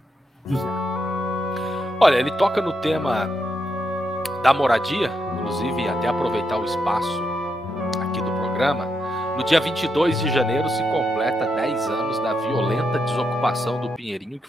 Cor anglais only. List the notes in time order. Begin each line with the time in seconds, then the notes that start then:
0.53 A4
0.97 B4
1.81 C#5
2.22 E5
3.03 D5
3.43 C#5
4.25 B4
5.05 F#4
5.44 G#4
5.83 A4
6.63 B4
7.03 D5
7.76 D5
7.81 C#5
8.20 B4
8.99 C#5
9.42 A4
10.25 F#5
11.47 E5
11.87 D5
12.27 C#5
12.67 D5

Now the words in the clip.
José. Olha, ele toca no tema da moradia, inclusive até aproveitar o espaço aqui do programa. No dia 22 de janeiro se completa 10 anos da violenta desocupação do Pinheirinho, que